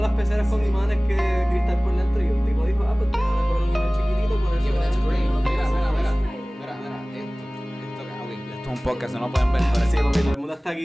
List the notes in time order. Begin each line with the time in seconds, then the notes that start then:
Already playing: A#1 A#2 G#3 C#4
1.19 F4
3.12 G#1 C3 F4 C5
3.75 D#5
5.46 C5
6.26 D#4
9.35 A#1 A#2 G#3 C#4 F4, kick, closed hi-hat
9.59 snare
9.75 snare, closed hi-hat
9.97 G#4
10.13 C#2, snare, closed hi-hat